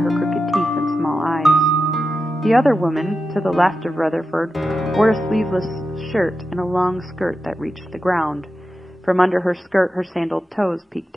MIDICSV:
0, 0, Header, 1, 3, 480
1, 0, Start_track
1, 0, Key_signature, -3, "major"
1, 0, Tempo, 890208
1, 778, Time_signature, 3, 2, 24, 8
1, 778, Tempo, 972447
1, 1258, Tempo, 1098901
1, 1738, Tempo, 1244813
1, 3178, Tempo, 1282051
1, 4625, End_track
2, 0, Start_track
2, 0, Title_t, "Music box"
2, 0, Program_c, 0, 10
2, 0, Note_on_c, 0, 84, 81
2, 288, Note_on_c, 0, 86, 83
2, 306, Note_off_c, 0, 84, 0
2, 755, Note_off_c, 0, 86, 0
2, 782, Note_on_c, 0, 87, 90
2, 1722, Note_off_c, 0, 87, 0
2, 4625, End_track
3, 0, Start_track
3, 0, Title_t, "Harp"
3, 0, Program_c, 1, 46
3, 0, Note_on_c, 1, 46, 66
3, 0, Note_on_c, 1, 53, 54
3, 0, Note_on_c, 1, 62, 52
3, 53, Note_on_c, 1, 65, 57
3, 293, Note_off_c, 1, 62, 0
3, 295, Note_on_c, 1, 62, 52
3, 783, Note_on_c, 1, 51, 58
3, 802, Note_off_c, 1, 46, 0
3, 802, Note_off_c, 1, 53, 0
3, 813, Note_off_c, 1, 62, 0
3, 1019, Note_on_c, 1, 58, 51
3, 1262, Note_on_c, 1, 63, 46
3, 1348, Note_off_c, 1, 65, 0
3, 1497, Note_on_c, 1, 67, 50
3, 1741, Note_off_c, 1, 63, 0
3, 1743, Note_on_c, 1, 63, 51
3, 2136, Note_on_c, 1, 39, 51
3, 2166, Note_on_c, 1, 46, 44
3, 2196, Note_on_c, 1, 55, 43
3, 2225, Note_off_c, 1, 58, 0
3, 2226, Note_on_c, 1, 58, 45
3, 2230, Note_off_c, 1, 51, 0
3, 2255, Note_off_c, 1, 63, 0
3, 2256, Note_on_c, 1, 63, 42
3, 2287, Note_on_c, 1, 70, 51
3, 2433, Note_off_c, 1, 67, 0
3, 3803, Note_off_c, 1, 39, 0
3, 3832, Note_off_c, 1, 46, 0
3, 3862, Note_off_c, 1, 55, 0
3, 3891, Note_off_c, 1, 58, 0
3, 3920, Note_off_c, 1, 63, 0
3, 3950, Note_off_c, 1, 70, 0
3, 4625, End_track
0, 0, End_of_file